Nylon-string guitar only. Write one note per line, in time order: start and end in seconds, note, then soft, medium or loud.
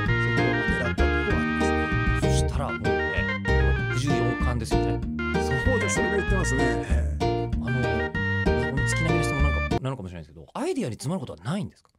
0.37 0.59 D4 medium
0.37 0.59 F4 medium
0.37 0.59 A#4 medium
0.98 1.20 D4 medium
0.98 1.20 F4 medium
0.98 1.20 A#4 medium
1.60 1.82 D#4 medium
1.60 1.83 G4 medium
1.60 1.83 A#4 medium
2.22 2.45 D#4 medium
2.22 2.45 G4 medium
2.22 2.45 A#4 loud
2.85 3.07 D#4 medium
2.85 3.07 G4 medium
2.85 3.07 A#4 medium
3.48 3.69 D#4 medium
3.48 3.70 G4 medium
3.48 3.70 A#4 medium
4.09 4.31 D4 medium
4.09 4.31 F4 medium
4.09 4.32 A#4 medium
4.71 4.93 D4 medium
4.71 4.94 F4 medium
4.71 4.94 A#4 medium
5.34 5.56 D#4 medium
5.34 5.56 G4 medium
5.34 5.56 A#4 medium
5.95 6.18 D#4 medium
5.95 6.18 G4 medium
5.95 6.18 A#4 medium
6.58 6.81 D4 medium
6.58 6.81 F4 medium
6.58 6.81 A#4 medium
7.20 7.43 D4 medium
7.20 7.43 F4 medium
7.20 7.43 A#4 medium
7.83 8.05 D#4 medium
7.83 8.05 G4 medium
7.83 8.06 A#4 medium
8.46 8.68 D#4 medium
8.46 8.68 G4 medium
8.46 8.68 A#4 medium
9.08 9.30 D4 medium
9.08 9.30 F4 medium
9.08 9.31 A#4 medium
9.71 9.78 D4 medium
9.71 9.78 F4 medium
9.71 9.78 A#4 medium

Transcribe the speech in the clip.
そこをまあ狙ったところはありますね。そしたらもうね、今64巻ですよね。そうです、それが言ってますね。ええあの、またこの月並みな質問なんか、なのかもしれないですけど、アイディアに詰まることはないんですか？